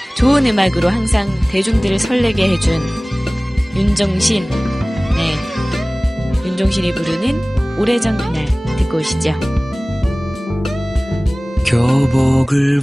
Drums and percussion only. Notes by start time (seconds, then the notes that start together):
0.19 kick, closed hi-hat, muted conga
0.50 closed hi-hat, muted conga
0.81 cross-stick, closed hi-hat, high conga
1.12 kick, closed hi-hat
1.27 closed hi-hat, low conga
1.42 kick, closed hi-hat, muted conga
1.72 kick, closed hi-hat, muted conga
2.03 cross-stick, closed hi-hat, high conga
2.34 cross-stick, closed hi-hat, high conga
2.50 closed hi-hat
2.65 kick, closed hi-hat, muted conga
2.96 closed hi-hat, muted conga
3.27 cross-stick, closed hi-hat, high conga
3.57 kick, closed hi-hat
3.72 cross-stick, closed hi-hat, low conga
3.87 kick, closed hi-hat, muted conga, low conga
4.19 closed hi-hat, muted conga, low conga
4.50 snare, high conga
4.65 high tom
4.81 mid tom, high conga
4.96 floor tom
5.10 kick, crash, muted conga
5.41 closed hi-hat, muted conga
5.73 cross-stick, closed hi-hat, high conga
6.04 kick, closed hi-hat
6.18 cross-stick, low conga
6.34 kick, closed hi-hat
6.63 kick, closed hi-hat, muted conga
6.95 cross-stick, closed hi-hat, high conga
7.26 closed hi-hat, high conga
7.43 closed hi-hat
7.57 kick, closed hi-hat, muted conga
7.88 closed hi-hat, muted conga
8.19 cross-stick, closed hi-hat, high conga
8.49 kick, closed hi-hat
8.65 low conga
8.79 kick, closed hi-hat, muted conga
9.11 closed hi-hat, muted conga, low conga
9.41 cross-stick, closed hi-hat, high conga
9.57 kick
9.73 cross-stick, closed hi-hat, high conga
10.03 kick, closed hi-hat, muted conga
10.34 closed hi-hat, muted conga
10.65 cross-stick, closed hi-hat, high conga
10.95 kick, closed hi-hat
11.11 cross-stick, low conga
11.26 kick, closed hi-hat
11.57 kick, closed hi-hat, muted conga
11.88 cross-stick, closed hi-hat, high conga
12.18 cross-stick, closed hi-hat, high conga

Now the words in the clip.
좋은 음악으로 항상 대중들을 설레게 해준 윤종신, 네. 윤종신이 부르는 오래전 그날 듣고 오시죠. 교복을